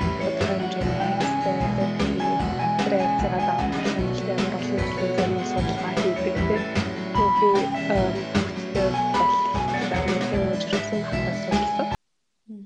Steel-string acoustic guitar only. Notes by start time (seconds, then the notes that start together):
0.00 A2 E3 G3 C#4 E4
0.20 G3 C#4 E4
0.40 E3 G3 C#4 E4
0.60 G3 C#4 E4
0.80 E2 B2 E3 G#3 D4 E4
1.00 E3 G#3 D4 E4
1.19 E3 G#3 D4 E4
1.40 E3 G#3 D4 E4
1.61 E2 B2 E3 G#3 D4 E4
1.80 E3 G#3 D4 E4
1.99 E3 G#3 D4 E4
2.19 E3 G#3 D4 E4
2.39 E2 B2 E3 G#3 D4 E4
2.60 E3 G#3 D4 E4
2.80 E3 G#3 D4 E4
2.99 E3 G#3 D4 E4
3.18 E2 B2 E3 G#3 D4 E4
3.38 E3 G#3 D4 E4
3.58 E3 G#3 D4 E4
3.77 E3 G#3 D4 E4
3.97 B2 D#3 A3 B3 F#4
4.18 A3 B3 F#4
4.37 D#3 A3 B3 F#4
4.57 A3 B3 F#4
4.78 B2 D#3 A3 B3 F#4
4.97 A3 B3 F#4
5.17 D#3 A3 B3 F#4
5.37 A3 B3 F#4
5.57 A2 E3 G3 C#4 E4
5.77 G3 C#4 E4
5.96 E3 G3 C#4 E4
6.17 G3 C#4 E4
6.36 A2 E3 G3 C#4 E4
6.56 G3 C#4 E4
6.76 E3 G3 C#4 E4
6.96 G3 C#4 E4
7.16 E2 B2 E3 G#3 D4 E4
7.36 E3 G#3 D4 E4
7.56 E3 G#3 D4 E4
7.75 E3 G#3 D4 E4
7.95 A2 E3 G3 C#4 E4
8.15 G3 C#4 E4
8.35 E3 G3 C#4 E4
8.55 G3 C#4 E4
8.75 B2 D#3 A3 B3 F#4
8.94 A3 B3 F#4
9.14 D#3 A3 B3 F#4
9.34 A3 B3 F#4
9.53 B2 D#3 A3 B3 F#4
9.74 A3 B3 F#4
9.93 D#3 A3 B3 F#4
10.12 A3 B3 F#4
10.32 E2 B2 E3 G#3 D4 E4
10.52 E3 G#3 D4 E4
10.72 E3 G#3 D4 E4
10.92 E3 G#3 D4 E4
11.11 E2 B2 E3 G#3 D4 E4
11.32 E3 G#3 D4 E4
11.52 E3 G#3 D4 E4
11.72 E3 G#3 D4 E4